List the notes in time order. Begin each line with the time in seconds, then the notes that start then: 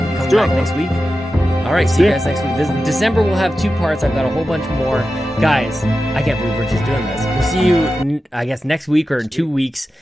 Already playing: F2 F5
0.00 F2 G#3 C4 G4 C5
0.42 F1 F2 G#3 C4 G4 C5
0.87 F1 F2 G#3 C4 G4 C5
1.32 F1 F2 G#3 C4 G4 C5 G5, taiko
1.79 F1 F2 G#3 C4 G4 C5
2.02 taiko
2.23 F1 F2 F3 G#3 C4 G4 C5
2.68 F1 F2 G#3 C4 G4 C5
3.12 F1 F2 G#3 C4 G4 C5
3.57 F1 F2 G#3 C4 G4 C5
4.01 A1 A2 A3 C4 E4 C5 A5 E6, taiko
4.47 A1 A2 A3 C4 E4 C5 D5
4.69 taiko
4.92 A1 A2 A3 C4 E4 C5
5.37 A1 A2 A3 C4 E4 C5
5.81 A1 A2 A3 C4 E4 C5 E5
6.26 A1 A2 A3 C4 E4 C5
6.71 A1 A2 A3 C4 E4 C5 F#5, taiko
7.02 D#6
7.16 A1 A2 A3 C4 E4 C5
7.39 taiko
7.60 A1 A2 A3 C4 C5
7.64 E4